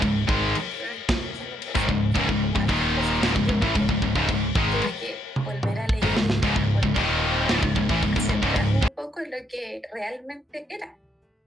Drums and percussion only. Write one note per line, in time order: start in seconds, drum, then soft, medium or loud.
0.02 kick medium
0.02 crash medium
0.29 kick loud
0.55 crash medium
1.09 kick loud
1.09 snare loud
1.09 crash medium
1.62 crash medium
1.75 kick loud
1.89 kick medium
2.16 kick loud
2.16 crash medium
2.29 kick medium
2.56 kick medium
2.69 kick loud
2.69 crash medium
3.23 snare loud
3.23 crash medium
3.36 kick loud
3.49 kick medium
3.62 kick medium
3.75 kick medium
3.75 crash medium
3.89 kick medium
4.02 kick medium
4.16 kick medium
4.29 kick loud
4.29 crash medium
4.55 kick loud
4.82 crash medium
5.36 high tom medium
5.63 mid tom medium
5.89 kick medium
6.03 mid tom medium
6.17 snare loud
6.30 snare loud
6.43 kick loud
6.43 crash medium
6.56 kick medium
6.83 kick medium
6.96 kick loud
6.96 crash medium
7.49 snare loud
7.49 crash medium
7.63 kick loud
7.76 kick medium
7.89 kick medium
8.02 kick loud
8.02 crash medium
8.16 kick medium
8.29 kick medium
8.43 kick medium
8.56 kick medium
8.56 crash medium
8.83 kick loud